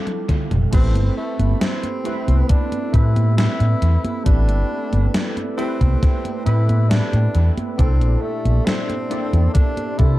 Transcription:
Already playing: synth keys G3 C4 E4 F4 A4, ambient pad A4 G5 D6
0.07 closed hi-hat, high tom
0.29 kick, closed hi-hat, mid tom
0.51 fingered electric bass F1, closed hi-hat, mid tom
0.71 fingered electric bass A1, synth keys A3 C4 E4 G4 B4, ambient pad C4 A4 G5 B5, tenor saxophone C4, kick, closed hi-hat, crash, high conga
0.95 fingered electric bass G1, closed hi-hat, high conga
1.17 tenor saxophone A3
1.39 fingered electric bass G1, closed hi-hat, high conga
1.61 tenor saxophone C4, snare, closed hi-hat, high conga
1.83 closed hi-hat, high conga
2.04 synth keys A3 C4 E4 G4 B4, closed hi-hat
2.28 fingered electric bass C2, closed hi-hat, high conga
2.49 tenor saxophone D4, kick, closed hi-hat, high conga
2.72 closed hi-hat, high conga
2.92 fingered electric bass A2, synth keys A3 C4 E4 G4 B4, tenor saxophone E4, kick, closed hi-hat
3.16 closed hi-hat, high conga
3.37 tenor saxophone E4, snare, closed hi-hat, high conga
3.60 fingered electric bass A2, closed hi-hat, high conga
3.82 fingered electric bass E2, closed hi-hat
4.05 closed hi-hat, high conga
4.24 fingered electric bass A1, synth keys A3 C4 E4 G4 B4, tenor saxophone D4, kick, closed hi-hat, high conga
4.49 fingered electric bass G1, closed hi-hat, high conga
4.93 fingered electric bass G1, closed hi-hat, high conga
5.14 snare, closed hi-hat, high conga
5.37 closed hi-hat, high conga
5.57 synth keys A3 C4 E4 G4 B4, tenor saxophone C4, closed hi-hat
5.81 fingered electric bass C2, kick, closed hi-hat, high conga
6.03 kick, snare, closed hi-hat, high conga
6.25 closed hi-hat, high conga
6.45 fingered electric bass A2, synth keys A3 C4 E4 G4 B4, tenor saxophone E4, closed hi-hat
6.69 closed hi-hat, high conga
6.89 tenor saxophone D4, snare, closed hi-hat, high conga
7.13 fingered electric bass A2, closed hi-hat, high conga
7.35 fingered electric bass E2, closed hi-hat
7.58 closed hi-hat, high conga
7.77 fingered electric bass C2, synth keys A#2 D4 E4 G4 A4, tenor saxophone C4, ambient pad D5 E5, kick, closed hi-hat, high conga
8.01 fingered electric bass A#1, closed hi-hat, high conga
8.22 tenor saxophone A3
8.45 fingered electric bass A#1, closed hi-hat, high conga
8.66 tenor saxophone C4, snare, closed hi-hat, high conga
8.90 closed hi-hat, high conga
9.10 synth keys A#3 D4 E4 G4 A4, closed hi-hat
9.33 fingered electric bass E2, closed hi-hat, high conga
9.54 tenor saxophone D4, ambient pad C6, kick, closed hi-hat, high conga
9.77 closed hi-hat, high conga
9.97 fingered electric bass C3, synth keys A#3 D4 E4 G4 A4, tenor saxophone E4, kick, closed hi-hat

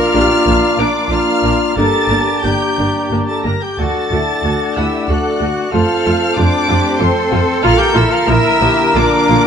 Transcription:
Already playing: french horn section A#3 D4, clarinet F4, cello section A#4, oboe D5, violin section F5 F6, flute A#5
0.14 double bass section A#1, viola section A#3 D4, cello section G4
0.46 double bass section A#1, viola section A#3 D4, cello section F4
0.78 double bass section A#1, viola section A#3 D4, clarinet D4, violin section D5 D6
1.10 double bass section A#1, viola section A#3 D4, french horn section A#3 D4, clarinet F4, oboe D5, violin section F5 F6, flute A#5
1.43 double bass section A#1, viola section A#3 D4
1.77 double bass section G1, viola section A#3 D4, french horn section A#3 D4, cello section G4, clarinet A4, oboe D5, violin section A5 A6, flute A#5
2.10 double bass section G1, viola section A#3 D4
2.43 double bass section G1, french horn section A#3 D4, viola section A#3 D4, clarinet G4, oboe D5, violin section G5 G6, flute A#5
2.77 double bass section G1, viola section A#3 D4
3.11 double bass section G1, viola section A#3 D4
3.27 clarinet A4, violin section A5 A6
3.44 double bass section G1, viola section A#3 D4, clarinet A#4, violin section A#5 A#6
3.61 clarinet G4, violin section G5 G6
3.78 double bass section D2, viola section A3 F#4, french horn section A3 D4, cello section F#4, clarinet A4, oboe D5, flute F#5, violin section A5 A6
4.11 double bass section D2, viola section A3 F#4, cello section E4
4.44 double bass section D2, viola section A3 F#4, cello section F#4
4.76 double bass section D2, viola section A3 F#5, clarinet E4, cello section G4, violin section E5 E6
5.08 double bass section D2, viola section A3 F#4, clarinet F#4, cello section A4, violin section F#5 F#6
5.39 double bass section D2, viola section A3 F#4, cello section F#4
5.71 double bass section F2, french horn section A3 C4, viola section A3 F4, clarinet F4, cello section A4, oboe C5, violin section F5 F6, flute A5
6.05 double bass section F2, viola section A3 F4
6.36 double bass section F2, viola section A3 F4, clarinet D4, cello section F4, violin section D5 D6
6.68 double bass section F2, viola section A3 F4, cello section G4
6.99 double bass section F2, viola section A3 F4, clarinet C4, cello section A4, violin section C5 C6
7.31 double bass section F2, viola section A3 F4
7.62 double bass section A#1, french horn section D3 A#3, viola section A#3 F4, clarinet F4, oboe A#4, violin section F5 F6, flute A#5
7.78 clarinet G4, violin section G5 G6
7.94 double bass section A#1, viola section A#3 F4, clarinet E4, violin section E5 E6
8.11 clarinet F4, violin section F5 F6
8.26 double bass section A#1, viola section F3 A#3, clarinet E4, cello section A#4, violin section E5 E6
8.60 double bass section A#1, viola section F3 A#3, cello section G4
8.94 double bass section A#1, viola section A#3 F4, clarinet D4, cello section F4, violin section D5 D6
9.29 double bass section A#1, viola section A#3 F4

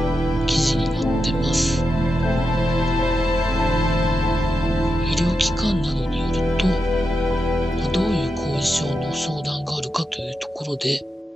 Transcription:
Already playing: double bass section E1, sub bass E1, cello section E2, viola section E4, violin section B4 G5, celesta G5 D6 F#6 A6
1.00 double bass section E1, sub bass E1, cello section E2, french horn section A3 C4, viola section E4, violin section C5 A5
2.22 french horn section A3 C4, celesta G6
3.45 french horn section A3 C4
4.64 french horn section A3 C4
4.98 celesta E6
5.87 sub bass E1, double bass section E1, cello section E2, french horn section G3 B3, viola section E4, violin section B4 G5

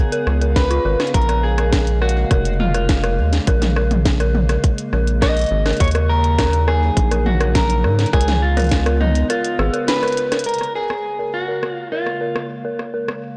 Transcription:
Already playing: ambient pad C#3 G#3 B3 F5, clean electric guitar G#4
0.12 synth bell A#4, closed hi-hat
0.27 analog synth bass C#2, cross-stick
0.41 synth bell A#4, closed hi-hat
0.56 synth bell A#4, clean electric guitar B4, kick, snare, closed hi-hat
0.71 synth bell F4, cross-stick, closed hi-hat
0.85 analog synth bass G#1, synth bell A#4
1.00 cross-stick, snare, closed hi-hat
1.07 closed hi-hat
1.14 analog synth bass A#1, ambient pad A#3, clean electric guitar A#4, kick, closed hi-hat
1.22 closed hi-hat
1.29 synth bell A#4, cross-stick, closed hi-hat
1.43 clean electric guitar G#4
1.58 synth bell A#4, cross-stick, closed hi-hat
1.73 kick, snare, closed hi-hat
1.87 closed hi-hat
2.02 clean electric guitar F#4, synth bell A#4, cross-stick
2.09 closed hi-hat
2.31 analog synth bass F1, synth bell A#4, kick, cross-stick, closed hi-hat
2.45 closed hi-hat
2.60 clean electric guitar F4, mid tom
2.74 synth bell A#4, cross-stick, closed hi-hat
2.89 kick, snare, closed hi-hat
3.04 synth bell A#4, cross-stick, closed hi-hat
3.18 analog synth bass D#2
3.33 snare, closed hi-hat
3.47 analog synth bass A#1, synth bell A#4, kick, cross-stick, closed hi-hat
3.62 snare, closed hi-hat, mid tom
3.76 synth bell A#4, cross-stick
3.91 closed hi-hat, mid tom
4.05 kick, snare, closed hi-hat
4.20 synth bell A#4, cross-stick, closed hi-hat
4.35 mid tom
4.49 synth bell A#4, cross-stick, closed hi-hat
4.64 kick, closed hi-hat
4.78 closed hi-hat
4.93 analog synth bass A#1, synth bell A#4, cross-stick
5.07 closed hi-hat
5.22 synth bell A#4, clean electric guitar D#5, kick, cross-stick, snare, closed hi-hat
5.37 closed hi-hat
5.39 closed hi-hat
5.41 closed hi-hat
5.44 closed hi-hat
5.46 closed hi-hat
5.49 analog synth bass G#1, closed hi-hat
5.66 synth bell A#4, cross-stick, snare, closed hi-hat
5.69 closed hi-hat
5.73 closed hi-hat
5.77 analog synth bass D#2, ambient pad F#3 D#4, kick, closed hi-hat
5.80 clean electric guitar C#5, closed hi-hat
5.84 closed hi-hat
5.88 closed hi-hat
5.91 synth bell A#4, cross-stick, closed hi-hat
5.95 closed hi-hat
6.09 clean electric guitar A#4
6.24 closed hi-hat
6.38 synth bell A#4, kick, cross-stick, snare, closed hi-hat
6.42 cross-stick
6.46 cross-stick
6.50 cross-stick, closed hi-hat
6.68 clean electric guitar G#4, synth bell A#4, cross-stick
6.97 analog synth bass A#1, kick, closed hi-hat
7.11 synth bell A#4, cross-stick, closed hi-hat
7.26 clean electric guitar F#4, mid tom
7.40 synth bell A#4, cross-stick, closed hi-hat
7.55 clean electric guitar A#4, kick, snare, closed hi-hat
7.70 closed hi-hat
7.84 analog synth bass G#2, synth bell A#4, cross-stick
7.99 snare, closed hi-hat
8.06 closed hi-hat
8.13 analog synth bass C#2, ambient pad G#3 B3 F4, clean electric guitar G#4, synth bell A#4, kick, cross-stick, closed hi-hat
8.21 closed hi-hat
8.28 snare, closed hi-hat, mid tom
8.42 clean electric guitar F4
8.57 synth bell A#4, cross-stick, closed hi-hat, mid tom
8.60 closed hi-hat
8.64 closed hi-hat
8.67 closed hi-hat
8.69 snare, closed hi-hat
8.72 kick, closed hi-hat
8.86 synth bell A#4, cross-stick, closed hi-hat
9.01 clean electric guitar D#4, mid tom
9.15 closed hi-hat
9.30 clean electric guitar F4, synth bell A#4, cross-stick, closed hi-hat
9.45 closed hi-hat
9.59 analog synth bass G#1, synth bell G#4, cross-stick
9.73 synth bell A#4, closed hi-hat
9.88 clean electric guitar B4, snare, closed hi-hat
10.03 synth bell A#4, cross-stick, closed hi-hat
10.08 closed hi-hat
10.12 closed hi-hat
10.17 closed hi-hat
10.32 synth bell A#4, cross-stick, snare, closed hi-hat
10.39 closed hi-hat
10.44 ambient pad C#3 G#3 A#3 F5, synth bell A#4, clean electric guitar A#4, closed hi-hat
10.49 closed hi-hat
10.54 closed hi-hat
10.59 cross-stick, closed hi-hat
10.63 closed hi-hat
10.75 clean electric guitar G#4, synth bell A#4
10.90 cross-stick
11.19 synth bell A#4
11.34 clean electric guitar F#4
11.48 synth bell A#4
11.63 cross-stick
11.73 clean electric guitar F4
11.92 clean electric guitar F4, synth bell A#4
12.07 cross-stick
12.21 synth bell A#4
12.36 cross-stick
12.65 synth bell A#4
12.79 cross-stick
12.94 synth bell A#4
13.08 cross-stick

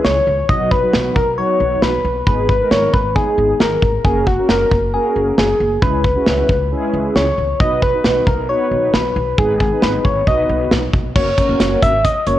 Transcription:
Already playing: analog polysynth G#3 C#4 E4 G#4
0.05 upright bass C#2, soft synth lead C#5, snare
0.27 upright bass C#2
0.49 upright bass B1, analog polysynth F#3 B3 D#4 F#4, soft synth lead D#5, kick
0.71 soft synth lead B4, kick
0.82 analog polysynth F#3 B3 D#4 F#4
0.93 upright bass B1, snare
1.16 upright bass B1, soft synth lead A#4, kick
1.38 analog polysynth F#3 B3 D#4 F#4, soft synth lead C#5
1.60 upright bass B1
1.82 upright bass B1, soft synth lead B4, snare
2.05 upright bass B1
2.27 upright bass G#1, analog polysynth G#3 B3 D#4 G#4, soft synth lead B4, kick
2.49 soft synth lead B4, kick
2.60 analog polysynth G#3 B3 D#4 A#4
2.71 upright bass G#1, soft synth lead C#5, snare
2.93 upright bass G#1, soft synth lead B4, kick
3.16 analog polysynth G#3 B3 D#4 G#4, soft synth lead G#4, kick
3.38 upright bass G#1
3.60 upright bass G#1, soft synth lead A#4, snare
3.82 upright bass G#1, kick
4.05 upright bass F#1, analog polysynth A#3 C#4 F#4 A#4, soft synth lead G#4, kick
4.27 soft synth lead F#4, kick
4.38 analog polysynth A#3 C#4 F#4 A#4
4.49 upright bass F#1, soft synth lead A#4, snare
4.71 upright bass F#1, kick
4.94 analog polysynth A#3 C#4 F#4 A#4, soft synth lead G#4
5.16 upright bass F#1
5.38 upright bass F#1, soft synth lead G#4, snare
5.60 upright bass F#1
5.82 upright bass C#2, analog polysynth G#3 C#4 E4 G#4, soft synth lead B4, kick
6.05 kick
6.16 analog polysynth G#3 C#4 E4 F#4
6.27 upright bass C#2, snare
6.49 upright bass C#2, kick
6.71 analog polysynth G#3 C#4 E4 G#4
6.94 upright bass C#2
7.16 upright bass C#2, soft synth lead C#5, snare
7.38 upright bass C#2
7.60 upright bass B1, analog polysynth B3 D#4 F#4 B4, soft synth lead D#5, kick
7.82 soft synth lead B4, kick
7.94 analog polysynth B3 D#4 F#4 B4
8.05 upright bass B1, snare
8.27 upright bass B1, soft synth lead A#4, kick
8.49 analog polysynth B3 D#4 F#4 B4, soft synth lead C#5
8.71 upright bass B1
8.94 upright bass B1, soft synth lead B4, snare
9.16 upright bass B1
9.38 upright bass G#1, analog polysynth B3 D#4 G#4 B4, soft synth lead G#4, kick
9.60 soft synth lead G#4, kick
9.71 analog polysynth B3 D#4 G#4 B4
9.82 upright bass G#1, soft synth lead B4, snare
10.05 upright bass G#1, soft synth lead C#5, kick
10.27 upright bass B1, analog polysynth B3 D#4 F#4 B4, soft synth lead D#5, kick
10.49 upright bass B1
10.71 upright bass B1, snare
10.94 upright bass B1, kick
11.16 upright bass F#1, analog polysynth A#3 C#4 F#4 A#4, soft synth lead C#5, kick, crash
11.38 analog polysynth A#3 C#4 F#4 A#4, kick, closed hi-hat
11.49 upright bass F#1
11.60 upright bass F#1, snare, closed hi-hat
11.82 upright bass G#1, soft synth lead E5, kick, closed hi-hat
12.05 soft synth lead D#5, kick, closed hi-hat
12.27 upright bass F#1, analog polysynth A#3 C#4 F#4 A#4, soft synth lead C#5, closed hi-hat

